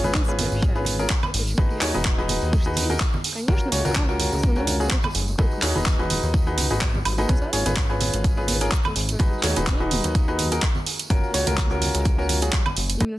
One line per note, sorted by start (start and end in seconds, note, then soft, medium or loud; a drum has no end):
0.03 0.48 G#1 medium
0.03 0.23 C#4 medium
0.03 0.23 F4 medium
0.03 0.23 G#4 medium
0.03 0.23 B4 medium
0.03 tambourine medium
0.03 high conga medium
0.14 kick loud
0.14 clap loud
0.14 tambourine medium
0.28 0.72 C#4 medium
0.28 0.72 F4 medium
0.28 0.72 G#4 medium
0.28 0.72 B4 loud
0.28 tambourine soft
0.39 open hi-hat loud
0.39 high conga loud
0.52 1.07 G#1 medium
0.52 tambourine medium
0.62 kick loud
0.62 tambourine medium
0.75 0.94 C#4 medium
0.75 0.94 F4 medium
0.75 0.94 G#4 medium
0.75 0.94 B4 medium
0.75 tambourine soft
0.85 open hi-hat loud
0.85 high conga medium
0.99 1.10 C#4 medium
0.99 1.10 F4 medium
0.99 1.10 G#4 medium
0.99 1.10 A#4 medium
0.99 tambourine medium
1.10 kick loud
1.10 clap loud
1.23 tambourine soft
1.23 high conga medium
1.23 high woodblock medium
1.34 1.54 G#1 medium
1.34 open hi-hat loud
1.47 tambourine medium
1.57 1.69 G#1 medium
1.57 1.77 D#4 medium
1.57 1.77 F#4 medium
1.57 1.77 G#4 medium
1.57 1.77 B4 medium
1.57 kick loud
1.57 tambourine medium
1.57 high conga loud
1.70 tambourine soft
1.81 1.92 D#2 loud
1.81 1.91 D#4 medium
1.81 1.91 F#4 medium
1.81 1.91 G#4 medium
1.81 1.91 C#5 medium
1.81 clap medium
1.81 open hi-hat loud
1.94 2.39 D#1 medium
1.94 2.13 D#4 medium
1.94 2.13 F#4 medium
1.94 2.13 G#4 medium
1.94 2.13 B4 medium
1.94 tambourine medium
1.94 high conga medium
2.05 kick loud
2.05 clap loud
2.18 2.63 D#4 medium
2.18 2.63 F#4 medium
2.18 2.63 G#4 medium
2.18 2.63 B4 loud
2.18 tambourine soft
2.28 open hi-hat loud
2.28 high conga medium
2.41 2.98 D#2 medium
2.41 tambourine medium
2.53 kick loud
2.53 tambourine medium
2.66 2.85 D#4 medium
2.66 2.85 F#4 medium
2.66 2.85 G#4 medium
2.66 2.85 B4 medium
2.66 tambourine soft
2.76 open hi-hat loud
2.76 high conga medium
2.90 3.01 D#4 medium
2.90 3.01 F#4 medium
2.90 3.01 G#4 medium
2.90 3.01 A#4 medium
2.90 tambourine medium
3.00 kick loud
3.00 clap loud
3.13 tambourine soft
3.13 high conga loud
3.24 open hi-hat loud
3.38 tambourine medium
3.48 3.59 F#1 loud
3.48 3.68 C#4 medium
3.48 3.68 F4 medium
3.48 3.68 F#4 medium
3.48 3.68 A#4 loud
3.48 kick loud
3.48 tambourine medium
3.48 high conga loud
3.61 tambourine soft
3.72 3.83 C#2 loud
3.72 3.82 C#4 medium
3.72 3.82 F4 medium
3.72 3.82 F#4 medium
3.72 3.82 C#5 medium
3.72 open hi-hat loud
3.85 4.29 C#2 medium
3.85 4.04 C#4 medium
3.85 4.04 F4 medium
3.85 4.04 F#4 medium
3.85 4.04 A#4 medium
3.85 tambourine medium
3.85 high conga medium
3.95 kick loud
3.95 clap loud
4.09 4.53 C#4 medium
4.09 4.53 F4 medium
4.09 4.53 F#4 medium
4.09 4.53 A#4 loud
4.09 tambourine soft
4.19 open hi-hat loud
4.19 high conga medium
4.32 4.88 C#2 medium
4.32 tambourine medium
4.43 kick loud
4.43 tambourine medium
4.56 4.75 C#4 medium
4.56 4.75 F4 medium
4.56 4.75 F#4 medium
4.56 4.75 A#4 medium
4.56 tambourine soft
4.67 open hi-hat loud
4.67 high conga medium
4.80 4.91 C#4 medium
4.80 4.91 F4 medium
4.80 4.91 F#4 medium
4.80 4.91 G#4 medium
4.80 tambourine medium
4.90 kick loud
4.90 clap loud
5.04 tambourine soft
5.04 high conga loud
5.04 high woodblock medium
5.15 5.35 F#1 medium
5.15 open hi-hat loud
5.28 tambourine medium
5.38 5.49 G#1 loud
5.38 5.58 D#4 medium
5.38 5.58 F#4 medium
5.38 5.58 G#4 medium
5.38 5.58 B4 medium
5.38 kick loud
5.38 tambourine medium
5.38 high conga medium
5.51 tambourine soft
5.62 5.73 D#2 medium
5.62 5.72 D#4 medium
5.62 5.72 F#4 medium
5.62 5.72 G#4 medium
5.62 5.72 C#5 medium
5.62 clap medium
5.62 open hi-hat loud
5.75 6.20 D#1 medium
5.75 5.94 D#4 medium
5.75 5.94 F#4 medium
5.75 5.94 G#4 medium
5.75 5.94 B4 medium
5.75 tambourine medium
5.75 high conga medium
5.86 kick loud
5.86 clap loud
5.86 tambourine medium
5.99 6.44 D#4 medium
5.99 6.44 F#4 medium
5.99 6.44 G#4 medium
5.99 6.44 B4 loud
5.99 tambourine soft
6.10 open hi-hat loud
6.10 high conga medium
6.23 6.57 D#2 medium
6.23 tambourine medium
6.34 kick loud
6.34 tambourine medium
6.47 6.66 D#4 medium
6.47 6.66 F#4 medium
6.47 6.66 G#4 medium
6.47 6.66 B4 medium
6.47 tambourine soft
6.58 6.68 C#2 medium
6.58 open hi-hat loud
6.58 high conga medium
6.70 7.02 G#1 medium
6.70 6.82 D#4 medium
6.70 6.82 F#4 medium
6.70 6.82 G#4 medium
6.70 6.82 B4 medium
6.70 tambourine medium
6.81 kick loud
6.81 clap loud
6.95 tambourine soft
6.95 high conga medium
7.05 7.25 G#1 medium
7.05 open hi-hat loud
7.05 high woodblock medium
7.18 7.27 D#4 medium
7.18 7.27 F#4 medium
7.18 7.27 G#4 medium
7.18 7.27 B4 medium
7.18 tambourine medium
7.29 7.40 C#2 medium
7.29 7.49 C#4 medium
7.29 7.49 F4 medium
7.29 7.49 G#4 medium
7.29 7.49 B4 medium
7.29 kick loud
7.29 closed hi-hat soft
7.29 tambourine medium
7.29 high conga medium
7.42 tambourine soft
7.53 7.64 G#1 medium
7.53 7.63 C#4 medium
7.53 7.63 F4 medium
7.53 7.63 G#4 medium
7.53 7.63 C#5 medium
7.53 open hi-hat loud
7.66 8.10 G#1 medium
7.66 7.85 C#4 medium
7.66 7.85 F4 medium
7.66 7.85 G#4 medium
7.66 7.85 B4 medium
7.66 closed hi-hat medium
7.66 tambourine medium
7.66 high conga medium
7.76 kick loud
7.76 clap loud
7.76 closed hi-hat soft
7.90 8.34 C#4 medium
7.90 8.34 F4 medium
7.90 8.34 G#4 medium
7.90 8.34 B4 loud
7.90 tambourine soft
8.00 open hi-hat loud
8.00 high conga medium
8.13 8.69 G#1 medium
8.13 closed hi-hat medium
8.13 tambourine medium
8.24 kick loud
8.24 closed hi-hat soft
8.24 tambourine medium
8.37 8.56 C#4 medium
8.37 8.56 F4 medium
8.37 8.56 G#4 medium
8.37 8.56 B4 medium
8.37 tambourine soft
8.48 open hi-hat loud
8.48 high conga medium
8.61 8.72 C#4 medium
8.61 8.72 F4 medium
8.61 8.72 G#4 medium
8.61 8.72 A#4 medium
8.61 closed hi-hat medium
8.61 tambourine medium
8.71 kick loud
8.71 clap loud
8.71 closed hi-hat soft
8.85 tambourine soft
8.85 high conga medium
8.85 high woodblock medium
8.96 9.16 G#1 medium
8.96 open hi-hat loud
9.09 closed hi-hat medium
9.09 tambourine medium
9.19 9.30 G#1 medium
9.19 9.39 D#4 medium
9.19 9.39 F#4 medium
9.19 9.39 G#4 medium
9.19 9.39 B4 medium
9.19 kick loud
9.19 closed hi-hat medium
9.19 tambourine medium
9.19 high conga medium
9.33 tambourine soft
9.43 9.54 D#2 medium
9.43 9.53 D#4 medium
9.43 9.53 F#4 medium
9.43 9.53 G#4 medium
9.43 9.53 C#5 medium
9.43 clap medium
9.43 open hi-hat loud
9.56 10.01 D#1 medium
9.56 9.75 D#4 medium
9.56 9.75 F#4 medium
9.56 9.75 G#4 medium
9.56 9.75 B4 medium
9.56 closed hi-hat medium
9.56 tambourine medium
9.56 high conga medium
9.67 kick loud
9.67 clap loud
9.67 closed hi-hat soft
9.80 10.25 D#4 medium
9.80 10.25 F#4 medium
9.80 10.25 G#4 medium
9.80 10.25 B4 loud
9.80 tambourine soft
9.91 open hi-hat loud
9.91 high conga medium
10.04 10.60 D#2 medium
10.04 closed hi-hat medium
10.04 tambourine medium
10.15 kick loud
10.15 closed hi-hat medium
10.15 tambourine medium
10.28 10.47 D#4 medium
10.28 10.47 F#4 medium
10.28 10.47 G#4 medium
10.28 10.47 B4 medium
10.28 tambourine soft
10.38 open hi-hat loud
10.38 high conga medium
10.51 10.63 D#4 medium
10.51 10.63 F#4 medium
10.51 10.63 G#4 medium
10.51 10.63 A#4 medium
10.51 closed hi-hat medium
10.51 tambourine medium
10.62 kick loud
10.62 clap loud
10.62 closed hi-hat medium
10.75 tambourine soft
10.75 high conga medium
10.86 open hi-hat loud
10.99 closed hi-hat medium
10.99 tambourine medium
11.10 11.21 F#1 medium
11.10 11.30 C#4 medium
11.10 11.30 F4 medium
11.10 11.30 F#4 medium
11.10 11.30 A#4 medium
11.10 kick loud
11.10 closed hi-hat medium
11.10 tambourine medium
11.10 high conga loud
11.23 tambourine soft
11.34 11.45 C#2 loud
11.34 11.44 C#4 medium
11.34 11.44 F4 medium
11.34 11.44 F#4 medium
11.34 11.44 C#5 medium
11.34 open hi-hat loud
11.46 11.91 C#2 medium
11.46 11.66 C#4 medium
11.46 11.66 F4 medium
11.46 11.66 F#4 medium
11.46 11.66 A#4 medium
11.46 closed hi-hat medium
11.46 tambourine medium
11.46 high conga medium
11.57 kick loud
11.57 clap loud
11.57 closed hi-hat medium
11.70 12.15 C#4 medium
11.70 12.15 F4 medium
11.70 12.15 F#4 medium
11.70 12.15 A#4 loud
11.70 tambourine soft
11.81 open hi-hat loud
11.81 high conga medium
11.94 12.50 C#2 medium
11.94 closed hi-hat medium
11.94 tambourine medium
12.05 kick loud
12.05 closed hi-hat soft
12.05 tambourine medium
12.18 12.37 C#4 medium
12.18 12.37 F4 medium
12.18 12.37 F#4 medium
12.18 12.37 A#4 medium
12.18 tambourine soft
12.29 open hi-hat loud
12.29 high conga medium
12.41 12.53 C#4 medium
12.41 12.53 F4 medium
12.41 12.53 F#4 medium
12.41 12.53 G#4 medium
12.41 closed hi-hat medium
12.41 tambourine medium
12.52 kick loud
12.52 clap loud
12.52 closed hi-hat medium
12.66 tambourine soft
12.66 high conga medium
12.66 high woodblock medium
12.77 12.97 F#1 medium
12.77 open hi-hat loud
12.90 closed hi-hat medium
12.90 tambourine medium
13.00 13.05 G#1 loud
13.00 13.05 D#4 medium
13.00 13.05 F#4 medium
13.00 13.05 G#4 medium
13.00 13.05 B4 medium
13.00 kick loud
13.00 closed hi-hat medium
13.00 tambourine medium
13.00 high conga medium